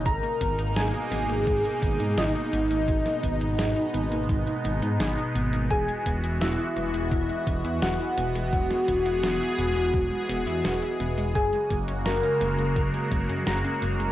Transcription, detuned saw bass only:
\new Staff \with { instrumentName = "Detuned saw bass" } { \clef bass \time 4/4 \key gis \minor \tempo 4 = 85 gis,,16 r16 gis,,16 gis,,16 gis,,16 r16 gis,,16 gis,,16 gis,,16 r16 gis,,16 gis,16 gis,,16 r16 gis,,16 gis,,16 | gis,,16 r16 gis,,16 gis,,16 gis,,16 r16 gis,,16 gis,,16 gis,,16 r16 gis,,16 gis,16 gis,,16 r16 gis,,16 gis,,16 | e,,16 r16 e,,16 e,,16 e,,16 r16 e,,16 e,,16 e,,16 r16 e,,16 e,16 e,,16 r16 e,,16 e,,16 | e,,16 r16 e,,16 e,,16 e,,16 r16 e,,16 e,,16 e,,16 r16 e,,16 e,16 e,,16 r16 e,,16 e,,16 |
fis,,16 r16 fis,,16 fis,,16 fis,,16 r16 fis,,16 fis,,16 fis,,16 r16 fis,,16 fis,16 fis,,16 r16 fis,,16 fis,,16 | }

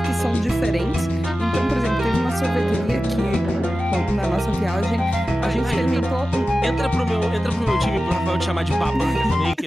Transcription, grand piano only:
\new Staff \with { instrumentName = "Grand piano" } { \time 4/4 \key f \minor \tempo 4 = 201 <f f' f''>8 <aes aes' c''>4 <e e' e''>4 <g g' bes'>8 <e e' e''>4 | <f f' f''>4 <aes aes' c''>4 <e e' e''>8 <g g' bes'>4 <f f' f''>8~ | <f f' f''>8 <aes aes' c''>4 <e e' e''>4 <g g' bes'>8 <e e' e''>4 | <f f' f''>4 <aes aes' c''>4 <e e' e''>8 <g g' bes'>4 <f f' f''>8~ |
<f f' f''>8 <aes aes' c''>4 <e e' e''>4 <g g' bes'>8 <e e' e''>4 | <f f' f''>4 <aes aes' c''>4 <e e' e''>8 <g g' bes'>4 <f f' f''>8~ | <f f' f''>8 <aes aes' c''>4 <e e' e''>4 <g g' bes'>8 <e e' e''>4 | <f f' f''>4 <aes aes' c''>4 <e e' e''>8 <g g' bes'>4 <f f' f''>8 | }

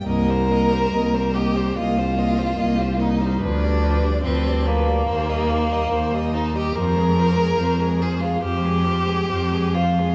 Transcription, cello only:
\new Staff \with { instrumentName = "Cello" } { \clef bass \time 4/4 \key c \minor \tempo 4 = 72 c,4 c,4 c,4 c,4 | d,4 d,4 ees,4 ees,4 | f,4 f,4 f,4 f,4 | }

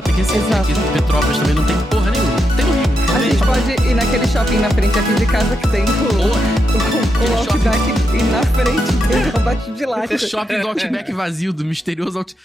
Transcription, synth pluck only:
\new Staff \with { instrumentName = "Synth pluck" } { \time 4/4 \key a \major \tempo 4 = 129 d'''8 d'''8. e'''4 d'''16 fis'''16 fis'''8 e'''8 r16 | e'''8 e'''8. fis'''4 e'''16 a'''16 a'''8 fis'''8 r16 | e'''8 e'''8. fis'''4 e'''16 gis'''16 gis'''8 fis'''8 r16 | e'''8 e'''8. fis'''4 e'''16 a'''16 a'''8 fis'''8 r16 |
d'''8 d'''8. e'''8. r16 e'''16 r16 fis'''8 gis'''8 r16 | e'''8 r2. r8 | }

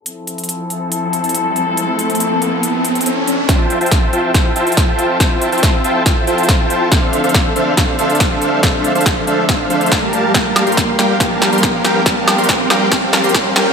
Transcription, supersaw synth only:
\new Staff \with { instrumentName = "Supersaw synth" } { \time 4/4 \key f \major \tempo 4 = 140 r1 | r1 | <f' c'' e'' g'' a''>8. <f' c'' e'' g'' a''>8. <f' c'' e'' g'' a''>8 <f' c'' e'' g'' a''>8 <f' c'' e'' g'' a''>8. <f' c'' e'' g'' a''>8. | <f' c'' e'' g'' a''>8. <f' c'' e'' g'' a''>8. <f' c'' e'' g'' a''>8 <f' c'' e'' g'' a''>8 <f' c'' e'' g'' a''>8. <f' c'' e'' g'' a''>8. |
<d' a' c'' e'' f''>8. <d' a' c'' e'' f''>8. <d' a' c'' e'' f''>8 <d' a' c'' e'' f''>8 <d' a' c'' e'' f''>8. <d' a' c'' e'' f''>8. | <d' a' c'' e'' f''>8. <d' a' c'' e'' f''>8. <d' a' c'' e'' f''>8 <d' a' c'' e'' f''>8 <d' a' c'' e'' f''>8. <g g' bes' f'' a''>8. | <g g' bes' f'' a''>8. <g g' bes' f'' c'''>8. <g g' bes' f'' g''>8 <g g' bes' f'' a''>8. <g g' bes' f'' c'''>8. <g g' bes' f'' g''>8 | <g g' bes' f'' a''>8. <g g' bes' f'' c'''>8. <g g' bes' f'' g''>8 <g g' bes' f'' a''>8. <g g' bes' f'' c'''>8. <g g' bes' f'' g''>8 | }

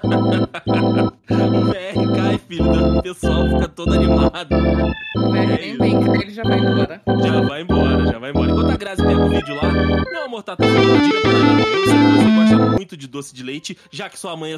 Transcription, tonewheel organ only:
<<
  \new Staff \with { instrumentName = "Tonewheel organ" } { \time 4/4 \key a \minor \tempo 4 = 94 r1 | r2. d''8 a''8 | r1 | r2 \tuplet 3/2 { r8. gis''16 e''8 d''4 c''8 } |
r1 | }
  \new Staff \with { instrumentName = "Tonewheel organ" } { \time 4/4 \key a \minor <a, g b c' e'>8 r8 <a, g b c' e'>8 r8 <a, g b c' e'>8 r8 <a, g b c' e'>8 r8 | <d, f a c' e'>8 r8 <d, f a c' g'>8 r8 <d, f a c' e'>8 r8 <d, f a c' e'>8 r8 | <a, g b c' e'>8 r8 <a, g b c' e'>8 r8 <a, g b c' g'>8 r8 <a, g b c' g'>8 r8 | <e, gis b d' g'>8 r8 <e, gis b d' e'>8 r8 <e, gis b d' gis'>8 r8 <e, gis b d' g'>8 r8 |
r8 <a, b c' e' g'>8 r8 <a, b c' e' a'>8 r8 <a, b c' e' g'>8 r8 <a, b c' e' a'>8 | }
>>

